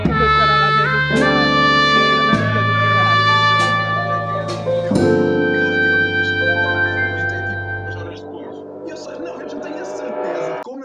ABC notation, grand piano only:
X:1
M:4/4
L:1/16
Q:"Swing" 1/4=42
K:Gm
V:1 name="Grand piano"
z8 z2 c' a g f d c | z4 [cfac'f'a'c'']12 |]
V:2 name="Grand piano"
z4 [G,A,CDA]2 [A,CG]8- [A,CG]2 | [G,,D,F,B,CA]16 |]